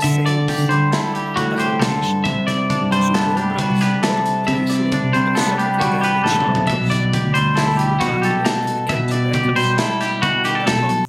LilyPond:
<<
  \new Staff \with { instrumentName = "Clean electric guitar" } { \time 5/4 \key g \major \tempo 4 = 136 e''8 d''4 c''8 a'8 g'8 fis'8 g'8 a'4 | e''8 d''4 c''8 a'8 g'8 fis'8 g'8 a'4 | e''8 d''4 c''8 a'8 g'8 fis'8 g'8 a'4 | e''8 d''4 c''8 a'8 g'8 fis'8 g'8 a'4 |
e''8 d''4 c''8 a'8 g'8 fis'8 g'8 a'4 | }
  \new Staff \with { instrumentName = "Clean electric guitar" } { \clef bass \time 5/4 \key g \major << { r4 g'4 e'8 g'4 c''4. | r4 d'4 b8 d'4 b'4. | r4 d'4 b8 d'4 b'4. | r4 g'4 e'8 g'4 a'4. |
r4 g'4 e'8 g'4 g'16 a'4~ a'16 | } \\ { <d g>4. g4. a,4 d4 | c4. g4. g4 c4 | c4. g4. g4 d8 c8 | b,4. g4. b,4 b,4 |
b,4. g4. b,4 b,4 | } >> }
  \new Staff \with { instrumentName = "Fingered electric bass" } { \clef bass \time 5/4 \key g \major d4~ d16 d16 d8 r2 c,16 d,16 g,8 | c,4~ c,16 g,16 g,4.~ g,16 c,8 r4 r16 | c4~ c16 c16 c8 r2 a,,8 b,,8 | b,,4~ b,,16 d,16 d,4.~ d,16 b,,8 r4 r16 |
b,4~ b,16 b,16 b,8 r2 e,,16 b,,16 b,,8 | }
  \new DrumStaff \with { instrumentName = "Drums" } \drummode { \time 5/4 <hh bd>8 hh8 <hh bd sn>8 hh8 <hh sn>8 hh8 <hh bd>8 hh8 <hh sn>8 hh8 | <hh bd>8 <hh bd sn>8 <hh bd>8 hh8 <hh sn>8 hh8 <hh bd>8 <hh sn>8 <hh sn>8 hh8 | <hh bd>8 <hh sn>8 <hh bd>8 hh8 <hh sn>8 hh8 <hh bd>8 hh8 \tuplet 3/2 { sn8 toml8 tomfh8 } | <hh bd>8 <hh bd>8 <hh bd>8 hh8 <hh sn>8 hh8 <hh bd sn>8 hh8 <hh sn>8 hh8 |
<hh bd>8 hh8 <hh bd>8 hh8 <hh sn>8 <hh sn>8 <hh bd>8 hh8 <hh sn>8 hh8 | }
>>